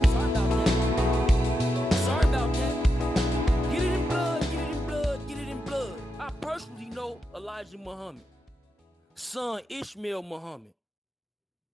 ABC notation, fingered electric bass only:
X:1
M:4/4
L:1/8
Q:1/4=96
K:Emix
V:1 name="Fingered electric bass" clef=bass
B,,, B,,, B,,, B,,, B,,, B,, F,, B,,,- | B,,, B,,, B,,, B,,, B,,, B,, C,, G,,, | A,,, A,,, A,,, A,,, A,,, A,, E,, C,,- | C,, C,, C,, C,, E,, E, E,, D,, |]